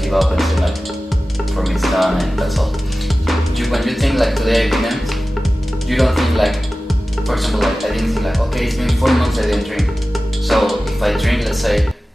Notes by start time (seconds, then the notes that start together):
Already playing: F#1 G#3 D#4 C#5
0.03 closed hi-hat
0.21 D#2, kick, closed hi-hat, tambourine
0.31 cross-stick
0.39 snare, closed hi-hat
0.49 tambourine
0.57 kick, cross-stick, closed hi-hat
0.67 C#2, tambourine
0.76 closed hi-hat
0.85 tambourine
0.89 cross-stick
0.94 closed hi-hat
1.12 G#1 B4, kick, cross-stick, closed hi-hat
1.30 closed hi-hat
1.35 closed hi-hat
1.39 cross-stick
1.48 closed hi-hat
1.66 tambourine
1.75 cross-stick
1.84 snare, closed hi-hat
2.02 closed hi-hat, tambourine
2.12 F#1, cross-stick
2.20 closed hi-hat
2.38 cross-stick, closed hi-hat
2.56 kick, closed hi-hat
2.74 cross-stick, closed hi-hat
2.79 closed hi-hat
2.92 closed hi-hat
3.10 D#2, kick, cross-stick, closed hi-hat, tambourine
3.28 snare, closed hi-hat
3.38 cross-stick
3.46 G#1, closed hi-hat
3.56 tambourine
3.64 closed hi-hat
3.74 cross-stick, tambourine
3.82 closed hi-hat
4.01 G#1, kick, closed hi-hat
4.10 cross-stick
4.19 closed hi-hat
4.23 closed hi-hat
4.37 cross-stick, closed hi-hat
4.55 closed hi-hat, tambourine
4.73 cross-stick, snare, closed hi-hat
4.91 closed hi-hat, tambourine
5.01 F#1
5.09 cross-stick, closed hi-hat
5.27 closed hi-hat
5.37 cross-stick
5.45 kick, closed hi-hat
5.63 closed hi-hat
5.68 closed hi-hat
5.73 cross-stick
5.81 closed hi-hat
5.99 D#2, kick, closed hi-hat, tambourine
6.09 cross-stick
6.17 snare, closed hi-hat
6.36 G#1, cross-stick
6.45 tambourine
6.54 closed hi-hat
6.63 tambourine
6.72 cross-stick, closed hi-hat
6.90 G#1 A#4, kick, cross-stick, closed hi-hat
7.08 closed hi-hat
7.13 closed hi-hat
7.18 cross-stick
7.26 closed hi-hat
7.44 closed hi-hat, tambourine
7.54 cross-stick
7.62 snare, closed hi-hat
7.80 closed hi-hat, tambourine
7.90 F#1, cross-stick
7.98 closed hi-hat
8.17 cross-stick, closed hi-hat
8.35 kick, closed hi-hat
8.53 cross-stick, closed hi-hat
8.58 closed hi-hat
8.71 closed hi-hat
8.89 D#2, kick, cross-stick, closed hi-hat, tambourine
9.07 snare, closed hi-hat
9.16 cross-stick
9.25 G#1, closed hi-hat
9.35 tambourine
9.43 closed hi-hat
9.53 cross-stick, tambourine
9.61 closed hi-hat
9.79 G#1, kick, closed hi-hat
9.89 cross-stick
9.97 closed hi-hat
10.02 closed hi-hat
10.15 cross-stick, closed hi-hat
10.33 closed hi-hat, tambourine
10.51 cross-stick, snare, closed hi-hat
10.69 closed hi-hat, tambourine
10.79 F#1
10.87 cross-stick, closed hi-hat
11.05 closed hi-hat
11.15 cross-stick
11.23 kick, closed hi-hat
11.42 closed hi-hat
11.46 closed hi-hat
11.51 cross-stick
11.60 closed hi-hat
11.78 D#2, kick, closed hi-hat
11.87 cross-stick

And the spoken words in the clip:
give up and say like for me it's done and that's all. You when you think like today I didn't, you don't think like for example like I didn't think like okay it's been four months I didn't drink. So if I drink, let's say,